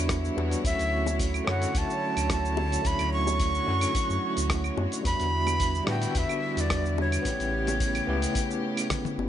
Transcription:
Already playing: sub bass E2, string section D3 E3 E4 C#5, tine electric piano G3 B3 D4 F#4
0.09 kick, cross-stick, open hi-hat, shaker
0.25 shaker
0.36 sub bass E2, tine electric piano G3 B3 D4 F#4, high bongo
0.51 open hi-hat, shaker
0.62 sub bass D2, string section D3 F#3, tine electric piano A3 C#4, kick, open hi-hat, shaker
0.66 tine electric piano E4 F#4, flute E5
0.79 sub bass D2, open hi-hat, shaker
1.06 high bongo, shaker
1.19 kick, open hi-hat, shaker
1.34 claves, shaker
1.44 sub bass F#2, tine electric piano A3 C#4, cross-stick
1.49 tine electric piano E4 F#4, flute F#5
1.62 open hi-hat, shaker
1.75 sub bass D2, flute A5, kick, open hi-hat, shaker
1.90 shaker
2.17 sub bass D2, open hi-hat, claves, shaker
2.30 flute A5, kick, cross-stick, open hi-hat, shaker
2.45 shaker
2.57 high bongo
2.72 open hi-hat, shaker
2.82 sub bass D2, tine electric piano A3 C#4, string section F#4, kick, open hi-hat, shaker
2.86 tine electric piano E4 F#4, flute B5
2.99 sub bass D2, open hi-hat, claves, shaker
3.13 flute C#6
3.27 high bongo, shaker
3.40 kick, open hi-hat, shaker
3.55 shaker
3.66 sub bass F#2, tine electric piano A3 C#4 E4 F#4
3.81 open hi-hat, claves, shaker
3.95 kick, open hi-hat, shaker
4.10 sub bass F#2, shaker
4.37 sub bass D2, open hi-hat, shaker
4.50 kick, cross-stick, open hi-hat, shaker
4.64 claves, shaker
4.77 sub bass F#2, high bongo
4.92 open hi-hat, shaker
5.02 sub bass E2, string section D3 G3 B3 E4, tine electric piano G3 B3, kick, open hi-hat, shaker
5.06 tine electric piano D4 F#4, flute B5
5.20 sub bass E2, open hi-hat, shaker
5.47 high bongo, claves, shaker
5.60 kick, open hi-hat, shaker
5.75 shaker
5.84 sub bass A2, tine electric piano G3 B3, cross-stick
5.88 tine electric piano D4 F#4, flute G5
6.02 open hi-hat, shaker
6.15 sub bass E2, flute E5, kick, open hi-hat, shaker
6.29 claves, shaker
6.57 sub bass E2, flute D5, open hi-hat, shaker
6.70 kick, cross-stick, open hi-hat, shaker
6.86 shaker
6.98 flute C#5, high bongo
7.12 open hi-hat, claves, shaker
7.22 sub bass A1, string section C#3 A3 G4, tine electric piano B3 C#4, kick, open hi-hat, shaker
7.27 tine electric piano E4 G4
7.40 sub bass A1, open hi-hat, shaker
7.67 open hi-hat, high bongo, shaker
7.80 kick, open hi-hat, shaker
7.95 open hi-hat, claves, shaker
8.07 sub bass C#2, tine electric piano B3 C#4 E4 G4
8.22 open hi-hat, shaker
8.35 kick, open hi-hat, shaker
8.51 shaker
8.77 open hi-hat, claves, shaker
8.90 kick, cross-stick, open hi-hat, high tom, shaker
9.05 high tom, shaker
9.18 sub bass G1, high bongo

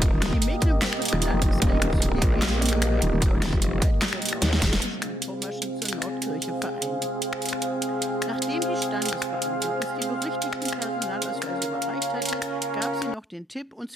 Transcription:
Already playing: wobble bass D#1, supersaw synth A#3 G4 D#5
0.02 kick, closed hi-hat
0.13 wobble bass D#1
0.22 finger snap, snare, closed hi-hat
0.33 kick
0.42 closed hi-hat
0.62 kick, closed hi-hat
0.82 snare, clap, closed hi-hat
0.93 finger snap
1.02 closed hi-hat
1.05 closed hi-hat
1.08 closed hi-hat
1.13 wobble bass D#1, finger snap
1.22 closed hi-hat
1.33 wobble bass F1
1.42 kick, closed hi-hat
1.62 wobble bass D#1, kick, closed hi-hat
1.82 finger snap, closed hi-hat
1.93 kick
2.02 closed hi-hat
2.22 wobble bass A#1, kick, closed hi-hat
2.42 snare, clap, closed hi-hat
2.62 closed hi-hat
2.66 closed hi-hat
2.69 closed hi-hat
2.73 finger snap
2.82 finger snap, closed hi-hat
3.02 wobble bass D#1, closed hi-hat
3.13 wobble bass D#1
3.22 kick, closed hi-hat
3.33 wobble bass D#1
3.42 finger snap, snare, closed hi-hat
3.53 wobble bass F1, kick
3.62 closed hi-hat
3.82 kick, closed hi-hat
4.02 snare, clap, closed hi-hat
4.13 finger snap
4.22 closed hi-hat
4.25 closed hi-hat
4.29 closed hi-hat
4.33 finger snap
4.42 wobble bass D#2, snare, closed hi-hat
4.53 snare
4.62 wobble bass D#1, kick, snare, closed hi-hat
4.73 snare, closed hi-hat
4.82 supersaw synth C4 G#4 F5, closed hi-hat
5.02 finger snap, closed hi-hat
5.22 closed hi-hat
5.42 closed hi-hat
5.62 closed hi-hat
5.82 closed hi-hat
5.85 closed hi-hat
5.88 closed hi-hat
5.93 finger snap
6.02 finger snap, closed hi-hat
6.22 closed hi-hat
6.42 closed hi-hat
6.62 finger snap, closed hi-hat
6.82 closed hi-hat
7.02 closed hi-hat
7.22 closed hi-hat
7.33 finger snap
7.42 closed hi-hat
7.46 closed hi-hat
7.49 closed hi-hat
7.53 finger snap
7.62 closed hi-hat
7.82 closed hi-hat
8.02 closed hi-hat
8.22 finger snap, closed hi-hat
8.42 closed hi-hat
8.62 closed hi-hat
8.82 closed hi-hat
9.02 closed hi-hat
9.05 closed hi-hat
9.08 closed hi-hat
9.13 finger snap
9.22 finger snap, closed hi-hat
9.42 closed hi-hat
9.62 closed hi-hat
9.82 finger snap, closed hi-hat
10.02 closed hi-hat
10.22 closed hi-hat
10.42 closed hi-hat
10.53 finger snap
10.62 closed hi-hat
10.65 closed hi-hat
10.68 closed hi-hat
10.73 finger snap
10.82 closed hi-hat
11.02 closed hi-hat
11.22 supersaw synth C#4 A#4, closed hi-hat
11.42 finger snap, closed hi-hat
11.62 closed hi-hat
11.82 closed hi-hat
12.02 closed hi-hat
12.22 closed hi-hat
12.25 closed hi-hat
12.29 closed hi-hat
12.33 finger snap
12.42 finger snap, closed hi-hat
12.62 closed hi-hat
12.82 closed hi-hat
13.02 finger snap, closed hi-hat

